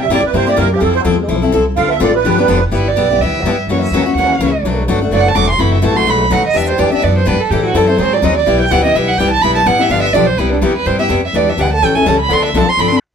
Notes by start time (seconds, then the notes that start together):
0.02 E5
0.09 A2 C3 G3 A#3 E4 G4
0.13 D5
0.23 B4, muted upright bass stroke
0.33 G2 C3 G3 A#3 E4 G4 C5
0.47 A#3 E4 G4 D5
0.56 F#2 C3 G3 A#3 E4 G4 A#4
0.73 G4
0.80 F2 F3 C4 E4 A4
0.96 C5
1.04 E2 F3 C4 E4 A4
1.28 B1 F3 C4 E4 A4
1.42 C4 E4 A4
1.52 C2 F3 C4 E4 A4
1.76 D2 D3 A3 C4 F4 A4 F5
1.90 E5
2.00 A1 D3 A3 C4 F4 A4 D5
2.15 B4
2.24 G1 D3 F3 B3 D4 G4
2.38 B3 D4 G4
2.48 F1 D3 F3 B3 D4 G4
2.71 G1 G3 B3 E4 G4 B4
2.88 D5
2.96 B1 G3 B3 E4 G4
3.11 B3 E4 G4
3.20 D2 G3 B3 E4 G4 E5
3.43 G2 G3 B3 E4
3.47 G4
3.67 F#2 C#3 E3 A#3 C#4 F#4
3.72 C#5
3.82 E5
3.91 E2 C#3 E3 A#3 C#4 F#4
4.06 A#3 C#4 F#4
4.15 D#2 C#3 E3 A#3 F#5
4.19 C#4 F#4
4.39 C#2 C#3 E3 A#3 C#4 F#4
4.63 B1 B2 F#3 A3 D4 F#4
4.88 G1 B2 F#3 A3 D4 F#4
5.02 A3 D4 F#4
5.10 F#1 B2 F#3 A3 D4 F#4 D5
5.21 F#5
5.28 A5
5.35 E1 B2 F#3 A3 D4 F#4 D6
5.49 C6
5.58 F#1 C3 E3 A3 E4 F#4 B5
5.74 E5
5.82 A1 C3 E3 A3 E4 F#4 A5
5.95 A3 E4 F#4 C6
6.06 B1 B2 F#3 A3 D#4 F#4 B5
6.30 D#2 B2 F#3 A3 D#4 F#4 F#5
6.47 D#5
6.53 E2 E3 B3 D4 G4 E5
6.69 C5
6.78 F2 E3 B3 D4 G4 D5
6.92 B3 D4 G4 E5, muted upright bass stroke
7.01 F#2 E3 B3 D4 G4 D5
7.17 C5
7.25 G#2 E3 B3 D4 G4 B4
7.40 A4, muted upright bass stroke
7.50 A2 E3 G3 C4 E4 G4 A4
7.66 F#4
7.74 F#2 E3 G3 C4 E4 A4
7.87 C4 E4 A4 C5
7.98 G#2 D#3 F#3 C4 D#4 G#4 C5
8.13 D5
8.22 D#2 D#3 F#3 C4 D#4 G#4 D#5
8.38 D5
8.46 B1 G3 B3 E4 G4
8.60 G5
8.70 D2 G3 B3 E4 G4 F#5
8.84 B3 E4 G4 D#5
8.94 B1 G3 B3 E4 G4 E5
9.08 F#5
9.17 C2 G3 B3 E4 G4 G5
9.30 A5
9.41 B1 G3 B3 E4 G4 B5
9.55 A5
9.66 A1 G3 B3 E4 G4 F#5
9.78 B3 E4 G4 E5
9.89 G1 D3 F3 B3 D4 G4 F5
10.02 E5
10.13 B1 D3 F3 B3 D4 G4 D5
10.27 C5
10.37 C2 C3 G3 B3 E4 G4 B4
10.52 D4
10.62 E2 C3 G3 B3 E4 G4
10.76 B4
10.85 G2 C3 G3 B3 E4 G4 C5
10.99 B3 E4 G4 E5
11.09 F2 C3 G3 B3 E4 G4
11.25 E5
11.33 E2 E3 B3 D4 G4 D5
11.49 E5
11.57 D2 E3 B3 D4 G4 F#5
11.73 A5
11.82 A1 E3 G3 C#4 E4 A4 G5
11.95 C#4 E4 A4 G#5
12.05 C#2 E3 G3 C#4 E4 A4 A5
12.20 B5
12.29 D2 D3 F3 C4 D4 A4 C6
12.45 E5
12.53 C2 D3 F3 C4 D4 A4
12.58 A5
12.67 C6, muted upright bass stroke
12.77 G1 D3 F3 C4 D4 A4 B5
12.88 D4 A4 C6
12.92 C4
12.96 B5